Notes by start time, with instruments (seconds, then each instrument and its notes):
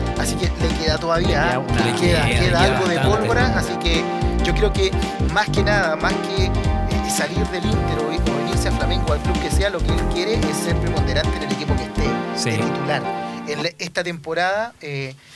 Already playing: analog synth bass A#1, grand piano F3 A#3 D4 G4
0.05 string section A#3 D4 F4 G4, closed hi-hat
0.16 analog synth bass G1, closed hi-hat
0.43 kick, snare, closed hi-hat
0.60 string section A#3 D4 F4 G4, kick, closed hi-hat
0.70 analog synth bass C2, snare, closed hi-hat
0.87 analog synth bass C2, kick
0.97 closed hi-hat
1.15 analog synth bass G1, closed hi-hat
1.24 analog synth bass F1, grand piano F3 G#3 D#4 G4, kick, closed hi-hat
1.52 closed hi-hat
1.68 analog synth bass F1, string section G#3 D#4 F4 G4, closed hi-hat
1.78 grand piano F3 G#3 D#4 F4, string section G#3 D#4 F4 G4, snare, closed hi-hat
2.05 analog synth bass G#1, kick, closed hi-hat
2.22 string section G#3 D#4 F4 G4, closed hi-hat
2.32 analog synth bass F1, kick, closed hi-hat
2.59 string section G#3 D#4 F4 G4, kick, snare, closed hi-hat
2.76 closed hi-hat
2.86 grand piano C5 F5, snare, closed hi-hat
3.03 analog synth bass F2, string section G#3 D#4 F4 G4, grand piano A#4 D#5, kick
3.13 grand piano G#4 D5, closed hi-hat
3.30 analog synth bass F1, string section G#3 D#4 F4 G4, grand piano G4 C5, closed hi-hat
3.39 analog synth bass G1, grand piano F3 A#3 D4 G4, string section A#3 D4 F4 G4, kick, closed hi-hat
3.68 closed hi-hat
3.85 analog synth bass A#1, closed hi-hat
3.93 grand piano F3 A#3 D4 G4, string section A#3 D4 F4 G4, snare, closed hi-hat
4.21 analog synth bass A#1, kick, closed hi-hat
4.38 string section A#3 D4 F4 G4, closed hi-hat
4.48 analog synth bass G1, closed hi-hat
4.75 kick, snare, closed hi-hat
4.92 string section A#3 D4 F4 G4, kick, closed hi-hat
5.02 analog synth bass C2, snare, closed hi-hat
5.20 analog synth bass C2, kick
5.29 closed hi-hat
5.47 analog synth bass G1, closed hi-hat
5.56 analog synth bass F1, grand piano F3 G#3 D#4 G4, kick, closed hi-hat
5.83 closed hi-hat
6.00 analog synth bass F1, string section G#3 D#4 F4 G4, closed hi-hat
6.10 grand piano F3 G#3 D#4 G4, string section G#3 D#4 F4 G4, snare, closed hi-hat
6.37 analog synth bass G#1, kick, closed hi-hat
6.55 string section G#3 D#4 F4 G4, closed hi-hat
6.64 analog synth bass F1, kick, closed hi-hat
6.91 string section G#3 D#4 F4 G4, kick, snare, closed hi-hat
7.09 closed hi-hat
7.18 snare, closed hi-hat
7.35 analog synth bass F2, string section G#3 D#4 F4 G4, kick
7.45 closed hi-hat
7.62 analog synth bass F1, string section G#3 D#4 F4 G4, closed hi-hat
7.72 analog synth bass G1, grand piano F3 A#3 D4 G4, string section A#3 D4 F4 G4, kick, closed hi-hat
7.99 closed hi-hat
8.17 analog synth bass A#1, closed hi-hat
8.26 grand piano F3 A#3 D4 F4, string section A#3 D4 F4 G4, snare, closed hi-hat
8.53 analog synth bass A#1, kick, closed hi-hat
8.70 string section A#3 D4 F4 G4, closed hi-hat
8.80 analog synth bass G1, closed hi-hat
9.07 kick, snare, closed hi-hat
9.24 string section A#3 D4 F4 G4, kick, closed hi-hat
9.35 analog synth bass C2, snare, closed hi-hat
9.52 analog synth bass C2, kick
9.61 closed hi-hat
9.79 analog synth bass G1, closed hi-hat
9.88 analog synth bass F1, grand piano F3 G#3 D#4 G4, kick, closed hi-hat
10.16 closed hi-hat
10.33 analog synth bass F1, string section G#3 D#4 F4 G4, closed hi-hat
10.42 grand piano F3 G#3 D#4 G4, string section G#3 D#4 F4 G4, snare, closed hi-hat
10.70 analog synth bass G#1, kick, closed hi-hat
10.87 string section G#3 D#4 F4 G4, closed hi-hat
10.97 analog synth bass F1, kick, closed hi-hat
11.24 string section G#3 D#4 F4 G4, kick, snare, closed hi-hat
11.41 closed hi-hat
11.51 snare, closed hi-hat
11.68 analog synth bass F2, string section G#3 D#4 F4 G4, kick
11.78 closed hi-hat
11.95 analog synth bass F1, string section G#3 D#4 F4 G4, closed hi-hat
12.04 grand piano F3 A#3 D4 G4, string section A#3 D4 F4 G4
12.58 grand piano F3 A#3 D4 G4, string section A#3 D4 F4 G4
13.03 string section A#3 D4 F4 G4
13.57 string section A#3 D4 F4 G4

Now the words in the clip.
así que le queda todavía, Le queda ¿ah? una- le queda, le queda queda algo de pólvora, así que yo creo que más que nada, más que eh, salir del Inter o, o venirse a Flamengo o al club que sea, lo que él quiere es ser preponderante en el equipo que esté, Sí. de titular. En la- esta temporada, eh,